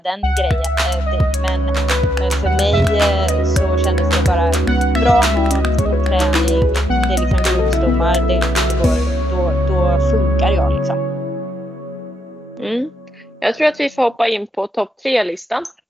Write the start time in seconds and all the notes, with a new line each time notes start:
0.23 C#2 D#3 F#5
0.34 G#3, closed hi-hat
0.51 E5, finger snap, kick
0.64 closed hi-hat
0.69 C#4 B4
0.78 finger snap, clap
0.92 closed hi-hat
1.06 F#4 D#5
1.20 kick
1.34 C#5, closed hi-hat
1.48 finger snap
1.76 clap
1.90 B4, finger snap, clap, closed hi-hat
2.03 kick
2.17 finger snap
2.31 clap, closed hi-hat
2.45 D#2 F#5
2.59 finger snap, closed hi-hat
2.73 E5, kick
2.75 kick
2.78 kick
2.80 kick
2.82 kick
2.84 finger snap, kick, closed hi-hat
3.01 clap
3.28 D#5, finger snap, closed hi-hat
3.56 C#5, finger snap, kick, closed hi-hat
3.84 closed hi-hat
3.98 finger snap
4.12 B4, clap
4.26 finger snap, kick, closed hi-hat
4.54 clap, closed hi-hat
4.67 C#2 B3 F#5, finger snap
4.81 closed hi-hat
4.95 B3 E5, finger snap
5.09 kick
5.23 D#4, clap, closed hi-hat
5.37 E4, finger snap
5.46 finger snap
5.51 C#4 D#5, closed hi-hat
5.55 finger snap
5.65 B3, finger snap
5.78 G#4 C#5, kick, closed hi-hat
5.85 D#5
5.92 B4 C#5
6.06 finger snap
6.20 D#4, clap, closed hi-hat
6.34 E4 B4, finger snap, clap
6.48 E4, closed hi-hat
6.62 G#4, kick
6.76 finger snap, clap, closed hi-hat
6.89 B1 C#3 B3 F#5
6.96 B3
7.03 finger snap
7.10 F#3
7.17 B3 D#5, closed hi-hat
7.23 E4
7.31 kick
7.38 finger snap
7.45 F#4, clap, closed hi-hat
7.59 A4
7.73 E4 E5, finger snap, closed hi-hat
7.87 B3
8.01 B4
8.14 E5, finger snap, closed hi-hat
8.42 B4, finger snap, clap
8.56 F#4, clap, closed hi-hat
8.70 F#4, closed hi-hat
8.84 C#2 C#3 B3 C#5, kick, crash
8.92 F#3
9.29 B3
9.37 E4
9.45 G#4